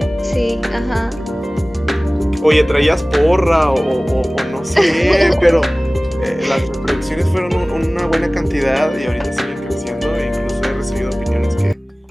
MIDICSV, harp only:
0, 0, Header, 1, 2, 480
1, 0, Start_track
1, 0, Key_signature, -3, "minor"
1, 0, Tempo, 625000
1, 11, Time_signature, 4, 2, 24, 8
1, 9007, End_track
2, 0, Start_track
2, 0, Title_t, "Harp"
2, 0, Program_c, 0, 46
2, 0, Note_on_c, 0, 55, 102
2, 0, Note_on_c, 0, 58, 74
2, 0, Note_on_c, 0, 60, 103
2, 0, Note_on_c, 0, 62, 102
2, 0, Note_on_c, 0, 65, 99
2, 0, Note_on_c, 0, 67, 81
2, 139, Note_on_c, 0, 72, 94
2, 247, Note_off_c, 0, 65, 0
2, 250, Note_on_c, 0, 65, 106
2, 487, Note_off_c, 0, 60, 0
2, 490, Note_on_c, 0, 60, 80
2, 609, Note_off_c, 0, 62, 0
2, 727, Note_off_c, 0, 67, 0
2, 730, Note_on_c, 0, 67, 75
2, 856, Note_off_c, 0, 58, 0
2, 859, Note_on_c, 0, 58, 74
2, 1096, Note_off_c, 0, 72, 0
2, 1099, Note_on_c, 0, 72, 95
2, 1339, Note_on_c, 0, 62, 70
2, 1447, Note_off_c, 0, 62, 0
2, 1450, Note_on_c, 0, 62, 102
2, 1688, Note_off_c, 0, 60, 0
2, 1691, Note_on_c, 0, 60, 79
2, 1927, Note_off_c, 0, 60, 0
2, 1930, Note_on_c, 0, 60, 99
2, 1969, Note_off_c, 0, 55, 0
2, 2055, Note_off_c, 0, 67, 0
2, 2058, Note_on_c, 0, 67, 101
2, 2187, Note_off_c, 0, 65, 0
2, 2294, Note_off_c, 0, 62, 0
2, 2297, Note_on_c, 0, 62, 98
2, 2536, Note_off_c, 0, 67, 0
2, 2539, Note_on_c, 0, 67, 80
2, 2619, Note_off_c, 0, 72, 0
2, 2776, Note_off_c, 0, 58, 0
2, 2779, Note_on_c, 0, 58, 69
2, 2887, Note_off_c, 0, 60, 0
2, 2890, Note_on_c, 0, 60, 101
2, 3131, Note_on_c, 0, 65, 104
2, 3368, Note_off_c, 0, 67, 0
2, 3371, Note_on_c, 0, 67, 80
2, 3501, Note_on_c, 0, 55, 96
2, 3737, Note_off_c, 0, 58, 0
2, 3740, Note_on_c, 0, 58, 80
2, 3978, Note_on_c, 0, 72, 104
2, 4087, Note_off_c, 0, 65, 0
2, 4090, Note_on_c, 0, 65, 99
2, 4328, Note_off_c, 0, 60, 0
2, 4332, Note_on_c, 0, 60, 79
2, 4447, Note_off_c, 0, 62, 0
2, 4568, Note_off_c, 0, 67, 0
2, 4571, Note_on_c, 0, 67, 74
2, 4696, Note_off_c, 0, 58, 0
2, 4699, Note_on_c, 0, 58, 71
2, 4936, Note_off_c, 0, 72, 0
2, 4939, Note_on_c, 0, 72, 104
2, 5177, Note_on_c, 0, 62, 75
2, 5290, Note_on_c, 0, 63, 98
2, 5336, Note_off_c, 0, 62, 0
2, 5527, Note_off_c, 0, 60, 0
2, 5530, Note_on_c, 0, 60, 81
2, 5767, Note_off_c, 0, 60, 0
2, 5770, Note_on_c, 0, 60, 107
2, 5809, Note_off_c, 0, 55, 0
2, 5894, Note_off_c, 0, 67, 0
2, 5897, Note_on_c, 0, 67, 104
2, 6028, Note_off_c, 0, 65, 0
2, 6138, Note_on_c, 0, 62, 102
2, 6184, Note_off_c, 0, 63, 0
2, 6375, Note_off_c, 0, 67, 0
2, 6378, Note_on_c, 0, 67, 79
2, 6459, Note_off_c, 0, 72, 0
2, 6614, Note_off_c, 0, 58, 0
2, 6617, Note_on_c, 0, 58, 75
2, 6726, Note_off_c, 0, 60, 0
2, 6729, Note_on_c, 0, 60, 101
2, 6969, Note_on_c, 0, 65, 102
2, 7207, Note_off_c, 0, 67, 0
2, 7210, Note_on_c, 0, 67, 80
2, 7338, Note_on_c, 0, 55, 108
2, 7575, Note_off_c, 0, 58, 0
2, 7578, Note_on_c, 0, 58, 77
2, 7818, Note_on_c, 0, 72, 95
2, 7925, Note_off_c, 0, 65, 0
2, 7929, Note_on_c, 0, 65, 104
2, 8166, Note_off_c, 0, 60, 0
2, 8169, Note_on_c, 0, 60, 80
2, 8287, Note_off_c, 0, 62, 0
2, 8407, Note_off_c, 0, 67, 0
2, 8410, Note_on_c, 0, 67, 74
2, 8534, Note_off_c, 0, 58, 0
2, 8537, Note_on_c, 0, 58, 73
2, 8776, Note_off_c, 0, 72, 0
2, 8779, Note_on_c, 0, 72, 99
2, 9007, Note_off_c, 0, 55, 0
2, 9007, Note_off_c, 0, 58, 0
2, 9007, Note_off_c, 0, 60, 0
2, 9007, Note_off_c, 0, 65, 0
2, 9007, Note_off_c, 0, 67, 0
2, 9007, Note_off_c, 0, 72, 0
2, 9007, End_track
0, 0, End_of_file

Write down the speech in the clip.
Sí, ajá. Oye, traías porra o, no sé, pero eh, las reproducciones fueron una buena cantidad y ahorita siguen creciendo e incluso he recibido opiniones que